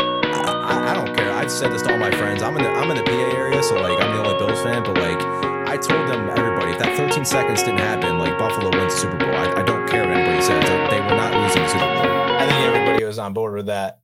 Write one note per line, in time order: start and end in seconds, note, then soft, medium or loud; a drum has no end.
0.00 0.20 B1 medium
0.00 0.70 B2 medium
0.00 0.22 D#4 medium
0.00 0.23 F#4 medium
0.00 0.23 B4 medium
0.00 0.22 C#5 medium
0.00 closed hi-hat medium
0.22 0.45 D#2 medium
0.22 0.61 D#4 medium
0.22 0.61 F#4 medium
0.22 0.47 B4 medium
0.22 0.61 B4 medium
0.22 kick medium
0.22 snare medium
0.22 closed hi-hat medium
0.47 0.69 A#1 medium
0.47 0.91 D#5 medium
0.47 closed hi-hat medium
0.70 1.38 B1 medium
0.70 1.37 B2 medium
0.70 1.08 D#4 medium
0.70 1.08 F#4 medium
0.70 1.08 B4 medium
0.70 kick medium
0.70 closed hi-hat medium
0.95 closed hi-hat medium
1.06 closed hi-hat soft
1.17 1.55 D#4 medium
1.17 1.56 F#4 medium
1.17 1.56 B4 medium
1.17 kick medium
1.17 snare medium
1.17 closed hi-hat medium
1.41 1.63 B1 medium
1.41 closed hi-hat soft
1.64 2.09 B1 medium
1.64 2.03 D#4 medium
1.64 2.03 F#4 medium
1.64 2.03 B4 medium
1.64 kick medium
1.64 closed hi-hat medium
1.89 2.62 F#4 medium
1.89 closed hi-hat medium
2.01 snare soft
2.12 2.34 D#2 medium
2.12 2.50 D#4 medium
2.12 2.50 F#4 medium
2.12 2.50 B4 medium
2.12 kick medium
2.12 snare medium
2.12 closed hi-hat medium
2.36 2.58 E1 medium
2.36 closed hi-hat medium
2.59 3.27 F#1 medium
2.59 2.97 C#4 medium
2.59 2.97 F#4 medium
2.59 2.82 G#4 medium
2.59 2.98 A#4 medium
2.59 kick medium
2.59 closed hi-hat medium
2.82 3.50 A#4 medium
2.82 closed hi-hat medium
2.96 closed hi-hat soft
3.06 3.44 C#4 medium
3.06 3.44 F#4 medium
3.06 3.45 A#4 medium
3.06 kick medium
3.06 snare medium
3.06 closed hi-hat medium
3.30 3.52 F#1 medium
3.30 closed hi-hat soft
3.52 3.98 F#1 medium
3.52 3.91 C#4 medium
3.52 3.92 F#4 medium
3.52 3.60 A4 medium
3.52 3.77 A#4 medium
3.52 kick medium
3.52 closed hi-hat medium
3.59 3.95 A#4 medium
3.76 3.83 C#5 medium
3.76 closed hi-hat medium
3.84 3.89 D#5 medium
3.90 4.00 C#5 medium
4.00 4.23 A#1 medium
4.00 4.39 C#4 medium
4.00 4.39 F#4 medium
4.00 4.39 A#4 medium
4.00 4.24 D#5 medium
4.00 kick medium
4.00 snare medium
4.00 closed hi-hat medium
4.24 4.47 E1 medium
4.24 4.68 C#5 medium
4.24 closed hi-hat medium
4.47 5.16 F#1 medium
4.47 4.86 C#4 medium
4.47 4.86 F#4 medium
4.47 4.86 A#4 medium
4.47 kick medium
4.47 closed hi-hat medium
4.73 closed hi-hat medium
4.85 closed hi-hat soft
4.95 5.33 C#4 medium
4.95 5.34 F#4 medium
4.95 5.34 A#4 medium
4.95 kick medium
4.95 snare medium
4.95 closed hi-hat medium
5.19 5.41 F#1 medium
5.19 closed hi-hat medium
5.42 5.87 F#1 medium
5.42 5.80 C#4 medium
5.42 5.81 F#4 medium
5.42 5.81 G#4 medium
5.42 kick loud
5.42 closed hi-hat medium
5.67 closed hi-hat medium
5.90 6.12 A#1 medium
5.90 6.28 C#4 medium
5.90 6.28 F#4 medium
5.90 6.28 A#4 medium
5.90 kick medium
5.90 snare medium
5.90 closed hi-hat medium
6.13 6.36 E1 medium
6.13 closed hi-hat medium
6.37 7.05 F#1 medium
6.37 6.75 C#4 medium
6.37 6.75 F#4 medium
6.37 6.76 A#4 medium
6.37 kick loud
6.37 closed hi-hat medium
6.61 closed hi-hat medium
6.73 closed hi-hat medium
6.83 7.22 C#4 medium
6.83 7.22 F#4 medium
6.83 7.22 C#5 medium
6.83 kick medium
6.83 snare medium
6.83 closed hi-hat medium
6.87 7.10 F#4 medium
7.07 7.29 F#1 medium
7.07 7.17 A#4 medium
7.07 closed hi-hat medium
7.31 7.75 F#1 medium
7.31 7.69 C#4 medium
7.31 7.70 F#4 medium
7.31 7.57 G#4 medium
7.31 7.70 A#4 medium
7.31 kick medium
7.31 closed hi-hat medium
7.55 8.05 F#4 medium
7.55 closed hi-hat medium
7.78 8.01 A#1 medium
7.78 8.16 C#4 medium
7.78 8.16 F#4 medium
7.78 8.17 C#5 medium
7.78 kick medium
7.78 snare medium
7.78 closed hi-hat medium
8.01 8.24 E1 medium
8.01 9.88 A#4 medium
8.01 closed hi-hat medium
8.25 8.93 F#1 medium
8.25 8.63 C#4 medium
8.25 8.64 F#4 medium
8.25 8.64 A#4 medium
8.25 kick loud
8.25 closed hi-hat medium
8.50 closed hi-hat medium
8.61 closed hi-hat soft
8.73 9.11 C#4 medium
8.73 9.11 F#4 medium
8.73 9.11 A#4 medium
8.73 kick medium
8.73 snare medium
8.73 closed hi-hat medium
8.96 9.19 F#1 medium
8.96 closed hi-hat medium
9.20 9.65 F#1 medium
9.20 9.58 C#4 medium
9.20 9.58 F#4 medium
9.20 9.58 A#4 medium
9.20 kick loud
9.20 snare soft
9.20 closed hi-hat medium
9.33 snare soft
9.44 9.66 C#5 medium
9.44 closed hi-hat medium
9.57 high tom medium
9.67 9.90 A#1 medium
9.67 10.05 C#4 medium
9.67 10.06 F#4 medium
9.67 10.06 G#4 medium
9.67 10.12 G#5 medium
9.67 kick medium
9.67 closed hi-hat medium
9.67 mid tom medium
9.91 10.13 E1 medium
9.91 10.16 F#4 medium
9.91 closed hi-hat medium
9.91 floor tom medium
10.04 floor tom medium
10.14 10.59 F#1 medium
10.14 12.99 C#3 medium
10.14 12.99 F#3 medium
10.14 12.99 A#3 medium
10.14 10.53 C#4 medium
10.14 12.99 F#4 medium
10.14 10.53 F#4 medium
10.14 10.27 F#4 medium
10.14 10.53 A#4 medium
10.14 12.99 F#5 medium
10.14 kick loud
10.14 crash medium
10.14 ride medium
10.18 10.65 F#4 medium
10.38 floor tom medium
10.38 ride medium
10.51 10.84 D#4 medium
10.51 ride soft
10.62 11.06 F#1 loud
10.62 11.00 C#4 medium
10.62 11.00 F#4 medium
10.62 10.88 A#4 medium
10.62 11.01 C#5 medium
10.62 kick loud
10.62 snare medium
10.62 ride medium
10.62 tambourine medium
10.85 10.95 C#5 medium
10.85 floor tom medium
10.85 ride soft
10.98 ride soft
11.09 11.77 F#1 medium
11.09 11.47 C#4 medium
11.09 11.47 F#4 medium
11.09 11.48 A#4 medium
11.09 11.18 A#4 medium
11.09 kick loud
11.09 ride medium
11.33 11.81 A#4 medium
11.33 floor tom medium
11.33 ride medium
11.45 snare soft
11.57 11.94 C#4 medium
11.57 11.95 F#4 medium
11.57 11.95 A#4 medium
11.57 kick loud
11.57 snare loud
11.57 ride medium
11.57 tambourine medium
11.80 12.02 E1 medium
11.80 12.29 C#5 medium
11.80 floor tom medium
11.80 ride medium
12.03 12.48 F#1 medium
12.03 12.41 C#4 medium
12.03 12.15 C#4 loud
12.03 12.41 F#4 medium
12.03 12.42 A#4 medium
12.03 kick loud
12.03 ride medium
12.28 12.52 B4 medium
12.28 floor tom medium
12.28 ride medium
12.39 12.51 C#4 medium
12.39 ride soft
12.50 12.95 F#1 loud
12.50 12.88 C#4 medium
12.50 12.89 F#4 medium
12.50 12.89 G#4 medium
12.50 12.76 A#4 medium
12.50 kick loud
12.50 snare loud
12.50 ride medium
12.50 tambourine medium
12.64 12.75 A#3 medium
12.74 12.97 G#4 medium
12.74 floor tom medium
12.74 ride medium
12.86 12.98 C#4 medium
12.86 ride soft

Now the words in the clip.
I, I I don't care. I've said this to all my friends. I'm in the I'm in the PA area, so like I'm the only Bills fan. But like I told them everybody, if that 13 seconds didn't happen, like Buffalo wins the Super Bowl. I, I don't care what anybody says. They're, they were not losing the Super Bowl. I think everybody was on board with that.